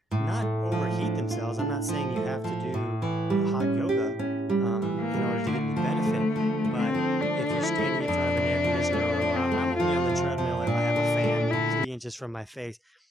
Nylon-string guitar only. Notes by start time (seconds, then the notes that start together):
0.11 A2
0.42 A3
0.72 F3
1.01 D4
1.31 F4
1.59 D4
1.89 F3
2.16 A3
2.44 F3
2.74 A2
3.02 E3
3.30 G3
3.60 C#4
3.89 G4
4.19 C#4
4.50 G3
4.82 E3
5.14 G3
5.47 D3
5.76 F3
6.06 A3
6.36 F3
6.65 A3
6.94 F3
7.22 A3
7.50 F3
7.78 A3
8.08 F2
8.37 C3
8.64 F3
8.93 A3
9.22 F3
9.52 A3
9.80 F3
10.09 C3
10.38 F3
10.67 A#2
10.96 D3
11.24 A3
11.53 D3